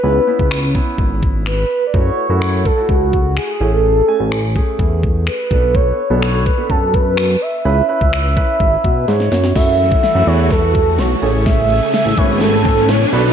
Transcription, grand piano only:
X:1
M:4/4
L:1/16
Q:1/4=126
K:F#m
V:1 name="Grand piano"
[B,CE]2 [B,CE]3 z [B,CE]6 z4 | [A,EF]2 z [A,EF]3 z [A,EF]6 z [A,CG]2- | [A,CG] z [A,Cg]3 z [A,CG]6 z2 [B,DA]2- | [B,DA]2 z [B,DA]3 z [B,DA]6 z3 |
[CEB]2 [CEB]3 z [CEB]6 z4 | [EFA]2 z [EFA]2 [EFA]6 z3 [CGA]2 | z [CGA]4 z [CBg]6 z2 [DAB]2 |]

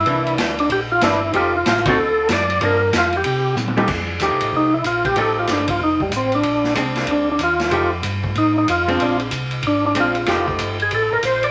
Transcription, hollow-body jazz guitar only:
X:1
M:4/4
L:1/8
Q:"Swing" 1/4=188
K:Fmix
V:1 name="Hollow-body jazz guitar"
[=E,B,D]3 z3 [E,B,D] z | [F,A,EG] z2 [D,CE_G] z4 | [F,B,D] z6 [F,A,EG] | z2 [F,A,EG]3 z3 |
[F,A,EG]3 z4 z | z2 [_A,CD]3 z3 | [F,A,EG] z6 [_A,CD] | [_A,CD] z4 z [A,CD] z |
[F,A,EG]3 z4 z |]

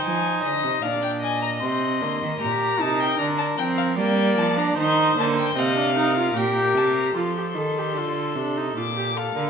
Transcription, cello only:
X:1
M:3/4
L:1/16
Q:1/4=76
K:Fdor
V:1 name="Cello" clef=bass
F,2 D, C, B,,4 C,2 D, E, | B,,2 C,2 D,2 F,2 G,2 F,2 | E,2 D,2 C,4 B,,2 C,2 | F,2 E,2 D,2 C,2 B,,3 D, |]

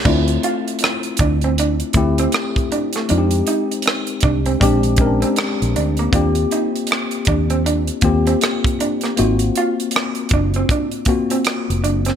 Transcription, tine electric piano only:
X:1
M:4/4
L:1/8
Q:"Swing 16ths" 1/4=79
K:Dm
V:1 name="Tine electric piano"
[A,CEF]3 z2 [A,CEG]3 | [_A,C_EFG]3 z [A,CDG] [A,C^CDB]3 | [B,CFG]3 z2 [B,CFG]3 | [^A,^B,^E^F]3 z2 [A,B,EF]3 |]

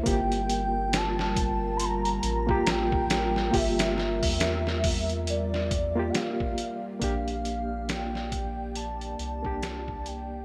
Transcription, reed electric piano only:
X:1
M:4/4
L:1/16
Q:"Swing 16ths" 1/4=69
K:Gdor
V:1 name="Reed electric piano"
[B,FG]8- [B,FG]3 [B,FG]4- [B,FG] | [B,FG]8- [B,FG]3 [B,FG]4- [B,FG] | [B,DG]8- [B,DG]3 [B,DG]4- [B,DG] |]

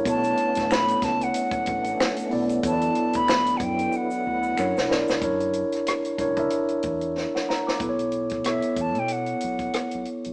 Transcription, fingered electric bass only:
X:1
M:4/4
L:1/16
Q:"Swing 16ths" 1/4=93
K:Bm
V:1 name="Fingered electric bass" clef=bass
B,,,2 z A,,,3 C,,2 z2 A,,,2 z2 B,,,2 | E,,2 z D,,3 F,,2 z2 D,,2 F,, B,,, B,,, C,, | F,,3 z3 C,,2 z2 E,,3 z3 | B,,,4- B,,, z E,, B,,3 B,,,2 z B,,, z B,,, |]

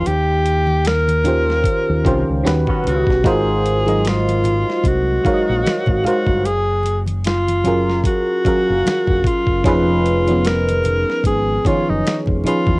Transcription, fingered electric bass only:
X:1
M:4/4
L:1/16
Q:"Swing 16ths" 1/4=75
K:Ebdor
V:1 name="Fingered electric bass" clef=bass
E,,8 z E,, C,, D,, E,, z D,, =B,,, | A,,,6- A,,, z C,,2 z B,,, z A,,, z =G,,, | G,,,8 z3 G,,, z F,,, z G,,, | F,,,6- F,,, z A,,,2 z G,,, z F,,, z =E,, |]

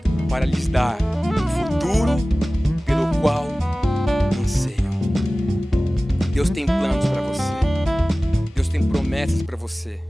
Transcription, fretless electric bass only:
X:1
M:4/4
L:1/16
Q:"Swing 16ths" 1/4=127
K:Em
V:1 name="Fretless electric bass" clef=bass
E,,2 z E,,3 A,, z E,,3 B,,,2 z E,, z | D,,2 z D,,3 E, z E,3 A,, z2 E,, z | G,,2 z G,,3 C, z G,,3 D,,2 z G,, z | =F,,2 z F,,3 G, z G,3 C, z2 G,, z |
E,,2 z E,,3 A,, z E,,3 B,,,2 z E,, z |]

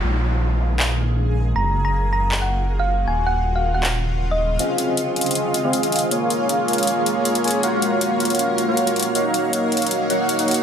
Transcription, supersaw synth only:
X:1
M:4/4
L:1/16
Q:1/4=158
K:Bbm
V:1 name="Supersaw synth"
z16 | z16 | z16 | [CFAef]8- [CFAef]3 [CFAef]4- [CFAef] |
[B,FAdf]12- [B,FAdf]2 [B,FAda]2 | [B,FGdf]8- [B,FGdf]3 [B,FGdf]4- [B,FGdf] | [B,EGdf]8- [B,EGdf]2 [B,EGdg]3 [B,EGdg]3 |]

